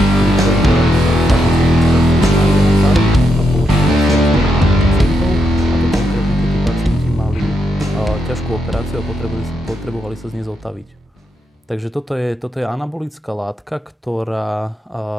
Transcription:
0.00 0.60 G1 loud
0.00 0.62 G2 medium
0.00 0.63 D3 loud
0.00 0.63 G3 loud
0.00 open hi-hat medium
0.37 snare loud
0.37 open hi-hat medium
0.64 1.25 E1 loud
0.64 1.28 E2 medium
0.64 1.28 B2 loud
0.64 1.29 E3 loud
0.64 kick loud
0.92 open hi-hat medium
1.29 2.18 E1 loud
1.29 2.21 E2 medium
1.29 2.21 B2 medium
1.29 2.22 E3 loud
1.29 kick loud
1.29 open hi-hat loud
1.84 open hi-hat medium
2.22 2.92 G1 medium
2.22 2.94 G2 medium
2.22 2.94 D3 loud
2.22 2.95 G3 loud
2.22 snare loud
2.22 open hi-hat loud
2.77 open hi-hat medium
2.96 3.13 A1 loud
2.96 3.14 A2 medium
2.96 3.14 E3 loud
2.96 kick loud
3.14 3.65 E1 medium
3.14 3.59 E2 medium
3.14 3.59 B2 medium
3.14 kick loud
3.14 open hi-hat medium
3.69 3.87 G1 loud
3.69 3.87 G2 medium
3.69 3.87 D3 loud
3.69 open hi-hat medium
3.88 4.31 D2 loud
3.88 4.33 D3 medium
3.88 4.34 A3 medium
3.88 4.34 D4 medium
4.08 snare medium
4.34 4.60 E1 medium
4.34 4.60 E2 loud
4.34 4.61 B2 loud
4.34 high tom medium
4.62 4.98 G1 medium
4.62 4.99 G2 loud
4.62 5.00 D3 loud
4.62 5.00 G3 loud
4.62 mid tom medium
4.81 floor tom medium
5.00 5.89 E1 loud
5.00 5.92 E2 medium
5.00 5.92 B2 loud
5.00 5.93 E3 medium
5.00 kick loud
5.00 open hi-hat medium
5.57 snare soft
5.92 6.63 G1 medium
5.92 6.66 G2 medium
5.92 6.66 D3 loud
5.92 6.66 G3 loud
5.92 snare loud
5.92 open hi-hat medium
6.67 6.85 A1 medium
6.67 6.85 A2 medium
6.67 6.86 E3 loud
6.67 kick loud
6.86 7.37 E1 medium
6.86 7.31 E2 medium
6.86 7.31 B2 medium
6.86 kick medium
6.86 open hi-hat medium
7.41 8.03 G1 loud
7.41 8.05 G2 medium
7.41 8.06 D3 medium
7.41 8.06 G3 medium
7.80 snare loud
7.80 open hi-hat medium
8.06 8.69 E1 loud
8.06 8.71 E2 loud
8.06 8.72 B2 medium
8.06 8.72 E3 loud
8.06 kick loud
8.73 9.62 E1 medium
8.73 9.65 E2 medium
8.73 9.66 B2 medium
8.73 9.66 E3 loud
8.73 kick loud
8.73 open hi-hat medium
9.65 10.37 G1 medium
9.65 10.39 G2 loud
9.65 10.40 D3 loud
9.65 10.40 G3 medium
9.65 snare loud
9.65 open hi-hat medium
10.40 10.59 A1 loud
10.40 10.59 A2 medium
10.40 10.59 E3 loud
10.59 11.12 E1 medium
10.59 11.04 E2 medium
10.59 11.04 B2 medium
10.59 kick medium
11.14 11.33 G1 loud
11.14 11.33 G2 medium
11.14 11.33 D3 medium
11.14 snare medium
11.34 11.78 D2 medium
11.34 11.80 D3 medium
11.34 11.80 A3 medium
11.34 11.80 D4 medium
11.34 mid tom medium
11.54 mid tom medium
11.80 12.07 E1 medium
11.80 12.07 E2 medium
11.80 12.07 B2 medium
12.07 12.44 G1 medium
12.07 12.45 G2 medium
12.07 12.46 D3 medium
12.07 12.46 G3 medium
12.07 floor tom medium
12.28 floor tom medium

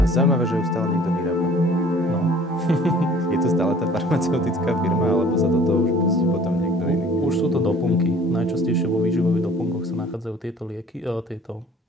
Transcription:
0.00 3.38 E3 medium
0.00 3.38 F3 medium
0.00 3.38 C4 medium
0.00 3.38 A4 medium
3.42 6.76 G2 medium
3.42 6.76 F3 medium
3.42 6.76 B3 medium
3.42 6.76 E4 medium
3.42 6.76 A4 medium
6.80 10.14 F3 medium
6.80 10.14 C4 medium
6.80 10.14 E4 medium
6.80 10.14 A4 medium

